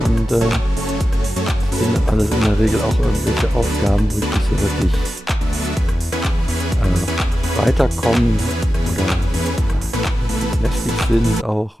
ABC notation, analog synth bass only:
X:1
M:4/4
L:1/16
Q:1/4=126
K:Emix
V:1 name="Analog synth bass" clef=bass
F,,,3 F,,,3 F,,,3 F,,,2 F,,3 F,,2 | D,,3 D,,3 D,,3 D,,2 D,,3 D,,2 | D,,3 D,,3 D,,3 D,, z3 D,,3 | E,,3 E,,3 E,,3 E,,2 E,,3 E,,2 |
E,,3 E,,3 E,,3 E,,2 E,,3 E,,2 | A,,,3 A,,,3 A,,,3 A,,,2 A,,,3 A,,,2 |]